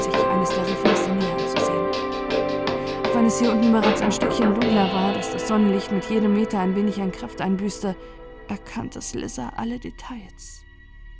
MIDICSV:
0, 0, Header, 1, 5, 480
1, 0, Start_track
1, 0, Key_signature, 0, "minor"
1, 0, Tempo, 718563
1, 1039, Time_signature, 4, 2, 24, 8
1, 1529, Tempo, 763359
1, 2489, Tempo, 809717
1, 5903, End_track
2, 0, Start_track
2, 0, Title_t, "Grand piano"
2, 0, Program_c, 0, 0
2, 0, Control_c, 0, 64, 127
2, 0, Note_on_c, 0, 43, 62
2, 0, Note_on_c, 0, 64, 75
2, 0, Note_on_c, 0, 67, 66
2, 0, Note_on_c, 0, 69, 81
2, 0, Note_on_c, 0, 72, 84
2, 92, Note_off_c, 0, 64, 0
2, 92, Note_on_c, 0, 64, 94
2, 99, Note_off_c, 0, 67, 0
2, 99, Note_on_c, 0, 67, 87
2, 101, Note_off_c, 0, 72, 0
2, 101, Note_on_c, 0, 72, 104
2, 283, Note_off_c, 0, 64, 0
2, 287, Note_off_c, 0, 67, 0
2, 288, Note_off_c, 0, 72, 0
2, 325, Note_on_c, 0, 64, 69
2, 331, Note_on_c, 0, 67, 62
2, 336, Note_on_c, 0, 72, 77
2, 519, Note_off_c, 0, 64, 0
2, 522, Note_off_c, 0, 67, 0
2, 525, Note_off_c, 0, 72, 0
2, 562, Note_on_c, 0, 64, 73
2, 567, Note_on_c, 0, 67, 62
2, 572, Note_on_c, 0, 72, 79
2, 758, Note_off_c, 0, 64, 0
2, 760, Note_off_c, 0, 67, 0
2, 763, Note_off_c, 0, 72, 0
2, 797, Note_on_c, 0, 64, 74
2, 804, Note_on_c, 0, 67, 65
2, 809, Note_on_c, 0, 72, 75
2, 996, Note_off_c, 0, 64, 0
2, 1000, Note_off_c, 0, 67, 0
2, 1003, Note_off_c, 0, 72, 0
2, 1036, Note_on_c, 0, 62, 90
2, 1042, Note_off_c, 0, 43, 0
2, 1042, Note_on_c, 0, 43, 60
2, 1042, Note_on_c, 0, 50, 59
2, 1043, Note_on_c, 0, 67, 79
2, 1047, Control_c, 0, 64, 0
2, 1047, Note_on_c, 0, 72, 98
2, 1051, Note_off_c, 0, 69, 0
2, 1175, Control_c, 0, 64, 127
2, 1239, Note_off_c, 0, 62, 0
2, 1242, Note_off_c, 0, 67, 0
2, 1244, Note_off_c, 0, 72, 0
2, 1278, Note_on_c, 0, 62, 65
2, 1283, Note_on_c, 0, 67, 63
2, 1287, Note_on_c, 0, 74, 81
2, 1484, Note_off_c, 0, 62, 0
2, 1487, Note_off_c, 0, 67, 0
2, 1488, Note_off_c, 0, 74, 0
2, 1524, Note_on_c, 0, 62, 73
2, 1532, Note_on_c, 0, 67, 60
2, 1536, Note_on_c, 0, 72, 78
2, 1721, Note_off_c, 0, 62, 0
2, 1724, Note_off_c, 0, 67, 0
2, 1727, Note_off_c, 0, 72, 0
2, 1741, Note_off_c, 0, 43, 0
2, 1741, Note_off_c, 0, 50, 0
2, 1759, Note_on_c, 0, 62, 70
2, 1762, Note_on_c, 0, 67, 66
2, 1769, Note_on_c, 0, 72, 72
2, 1958, Note_off_c, 0, 62, 0
2, 1959, Note_off_c, 0, 67, 0
2, 1963, Note_off_c, 0, 72, 0
2, 2000, Note_on_c, 0, 62, 89
2, 2003, Note_on_c, 0, 67, 76
2, 2008, Note_on_c, 0, 72, 97
2, 2200, Note_off_c, 0, 62, 0
2, 2202, Note_off_c, 0, 67, 0
2, 2205, Note_off_c, 0, 72, 0
2, 2241, Note_on_c, 0, 62, 62
2, 2246, Note_on_c, 0, 67, 59
2, 2249, Note_on_c, 0, 72, 71
2, 2445, Note_off_c, 0, 62, 0
2, 2447, Note_off_c, 0, 67, 0
2, 2449, Note_off_c, 0, 72, 0
2, 2486, Note_on_c, 0, 62, 65
2, 2492, Note_on_c, 0, 67, 59
2, 2496, Note_on_c, 0, 72, 67
2, 2681, Note_off_c, 0, 62, 0
2, 2684, Note_off_c, 0, 67, 0
2, 2686, Note_off_c, 0, 72, 0
2, 2722, Note_on_c, 0, 62, 68
2, 2727, Note_on_c, 0, 67, 60
2, 2732, Note_on_c, 0, 72, 73
2, 2919, Note_off_c, 0, 62, 0
2, 2922, Note_off_c, 0, 67, 0
2, 2924, Note_off_c, 0, 72, 0
2, 2948, Note_on_c, 0, 60, 56
2, 2969, Note_on_c, 0, 33, 55
2, 2969, Note_on_c, 0, 69, 54
2, 2970, Control_c, 0, 64, 0
2, 2990, Note_on_c, 0, 71, 65
2, 3088, Control_c, 0, 64, 127
2, 5351, Note_off_c, 0, 60, 0
2, 5372, Note_off_c, 0, 33, 0
2, 5372, Note_off_c, 0, 69, 0
2, 5393, Note_off_c, 0, 71, 0
2, 5903, End_track
3, 0, Start_track
3, 0, Title_t, "String section"
3, 0, Program_c, 1, 48
3, 0, Note_on_c, 1, 52, 72
3, 0, Note_on_c, 1, 55, 68
3, 0, Note_on_c, 1, 60, 66
3, 0, Note_on_c, 1, 67, 74
3, 1022, Note_off_c, 1, 52, 0
3, 1043, Note_on_c, 1, 50, 69
3, 2939, Note_off_c, 1, 55, 0
3, 2940, Note_off_c, 1, 67, 0
3, 2941, Note_off_c, 1, 60, 0
3, 2945, Note_off_c, 1, 50, 0
3, 2960, Note_on_c, 1, 71, 69
3, 2962, Note_on_c, 1, 48, 61
3, 2962, Note_on_c, 1, 64, 57
3, 2963, Note_on_c, 1, 57, 57
3, 5336, Note_off_c, 1, 71, 0
3, 5337, Note_off_c, 1, 48, 0
3, 5337, Note_off_c, 1, 64, 0
3, 5338, Note_off_c, 1, 57, 0
3, 5903, End_track
4, 0, Start_track
4, 0, Title_t, "Fingered electric bass"
4, 0, Program_c, 2, 33
4, 91, Note_on_c, 2, 36, 84
4, 282, Note_off_c, 2, 36, 0
4, 325, Note_on_c, 2, 36, 75
4, 518, Note_off_c, 2, 36, 0
4, 558, Note_on_c, 2, 36, 80
4, 800, Note_on_c, 2, 29, 71
4, 810, Note_off_c, 2, 36, 0
4, 997, Note_off_c, 2, 29, 0
4, 1043, Note_on_c, 2, 31, 84
4, 1444, Note_off_c, 2, 31, 0
4, 1533, Note_on_c, 2, 31, 89
4, 1724, Note_off_c, 2, 31, 0
4, 1769, Note_on_c, 2, 31, 68
4, 1962, Note_off_c, 2, 31, 0
4, 2006, Note_on_c, 2, 31, 78
4, 2203, Note_off_c, 2, 31, 0
4, 2248, Note_on_c, 2, 31, 81
4, 2447, Note_off_c, 2, 31, 0
4, 2488, Note_on_c, 2, 31, 70
4, 2681, Note_off_c, 2, 31, 0
4, 2718, Note_on_c, 2, 31, 72
4, 2916, Note_off_c, 2, 31, 0
4, 2963, Note_on_c, 2, 33, 72
4, 5366, Note_off_c, 2, 33, 0
4, 5903, End_track
5, 0, Start_track
5, 0, Title_t, "Drums"
5, 93, Note_on_c, 9, 36, 83
5, 99, Note_on_c, 9, 42, 72
5, 160, Note_off_c, 9, 36, 0
5, 165, Note_off_c, 9, 42, 0
5, 336, Note_on_c, 9, 42, 59
5, 403, Note_off_c, 9, 42, 0
5, 448, Note_on_c, 9, 42, 49
5, 514, Note_off_c, 9, 42, 0
5, 570, Note_on_c, 9, 38, 94
5, 571, Note_on_c, 9, 42, 67
5, 637, Note_off_c, 9, 38, 0
5, 638, Note_off_c, 9, 42, 0
5, 692, Note_on_c, 9, 42, 30
5, 759, Note_off_c, 9, 42, 0
5, 806, Note_on_c, 9, 42, 57
5, 873, Note_off_c, 9, 42, 0
5, 924, Note_on_c, 9, 42, 44
5, 991, Note_off_c, 9, 42, 0
5, 1045, Note_on_c, 9, 36, 85
5, 1048, Note_on_c, 9, 42, 77
5, 1112, Note_off_c, 9, 36, 0
5, 1115, Note_off_c, 9, 42, 0
5, 1289, Note_on_c, 9, 42, 65
5, 1356, Note_off_c, 9, 42, 0
5, 1415, Note_on_c, 9, 42, 40
5, 1482, Note_off_c, 9, 42, 0
5, 1538, Note_on_c, 9, 42, 64
5, 1601, Note_off_c, 9, 42, 0
5, 1653, Note_on_c, 9, 42, 29
5, 1716, Note_off_c, 9, 42, 0
5, 1770, Note_on_c, 9, 42, 55
5, 1771, Note_on_c, 9, 36, 81
5, 1833, Note_off_c, 9, 42, 0
5, 1834, Note_off_c, 9, 36, 0
5, 1893, Note_on_c, 9, 42, 39
5, 1956, Note_off_c, 9, 42, 0
5, 2005, Note_on_c, 9, 36, 81
5, 2006, Note_on_c, 9, 42, 64
5, 2068, Note_off_c, 9, 36, 0
5, 2069, Note_off_c, 9, 42, 0
5, 2249, Note_on_c, 9, 42, 55
5, 2312, Note_off_c, 9, 42, 0
5, 2367, Note_on_c, 9, 42, 45
5, 2430, Note_off_c, 9, 42, 0
5, 2493, Note_on_c, 9, 38, 42
5, 2552, Note_off_c, 9, 38, 0
5, 2611, Note_on_c, 9, 48, 45
5, 2670, Note_off_c, 9, 48, 0
5, 2729, Note_on_c, 9, 45, 62
5, 2788, Note_off_c, 9, 45, 0
5, 2846, Note_on_c, 9, 43, 64
5, 2905, Note_off_c, 9, 43, 0
5, 2963, Note_on_c, 9, 36, 76
5, 2964, Note_on_c, 9, 49, 60
5, 3022, Note_off_c, 9, 36, 0
5, 3023, Note_off_c, 9, 49, 0
5, 5903, End_track
0, 0, End_of_file